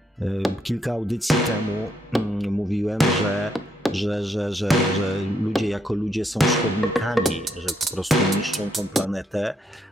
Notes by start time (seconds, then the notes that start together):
0.45 kick
1.30 snare
2.15 kick
3.00 snare
3.55 kick
3.85 kick
4.70 snare
5.56 kick
6.41 snare
6.83 cross-stick
6.96 kick, cross-stick
7.17 cross-stick
7.26 kick, closed hi-hat
7.47 closed hi-hat
7.68 closed hi-hat
7.81 closed hi-hat
7.83 closed hi-hat
7.87 closed hi-hat
8.11 snare, closed hi-hat
8.32 closed hi-hat
8.53 closed hi-hat
8.75 open hi-hat
8.96 kick, closed hi-hat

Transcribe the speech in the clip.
E, kilka audycji temu mm, mówiłem, że że, że, że, że ludzie jako ludzie są szkodnikami, że po prostu niszczą tą planetę,